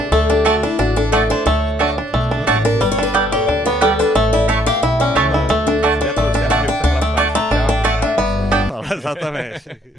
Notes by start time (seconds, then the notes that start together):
Already playing: A3 D4 G#4
0.12 D2 A3 A4
0.30 D4 G4
0.45 A3 F#4 D5 A5
0.63 D4 E4
0.79 A1 D4 F#4
0.96 D4 A4
1.12 A3 F#4 D5 A5
1.30 D4 C5
1.46 D2 A3 C#5
1.79 A3 D4 F#4 D5 A5
1.98 D4
2.13 B1 A3
2.31 D4
2.47 A1 A3 D4 F#4 C#5 D5 A5
2.65 D4 A#4
2.80 G1 G3 B4
2.92 C#5
2.98 D4
3.03 B4
3.14 G3 B3 G4 A4 D5 G5
3.32 G4 C#5
3.48 D2 D4 D5
3.66 B3 C#5
3.81 G3 B3 G4 A4 D5 G5
3.99 D4 B4
4.15 A1 A3 C#5
4.33 E4 D5
4.48 A3 E4 C#5 E5 A5
4.66 G4 F5
4.82 B1 E4 E5
5.00 C#4 D5
5.15 C#2 A3 E4 C#5 A5
5.33 E4 B4
5.49 D2 A3 A4
5.67 D4
5.83 A3 D4 F#4 D5 A5
6.01 D4 C#5
6.16 A1 A3 D5
6.34 D4 E5
6.50 A3 D4 F#4 D5 F#5 A5
6.68 D4 G5
6.83 D2 D4 F#5
7.01 A3 G5
7.17 A3 D4 F#4 D5 A5
7.35 A3 A#5
7.50 A1 D4 A5
7.69 D4 G5
7.84 A3 F#4 D5 F#5 A5
8.02 D4 E5
8.18 G1 B3 D5
8.51 B3 D4 G4 D5 G5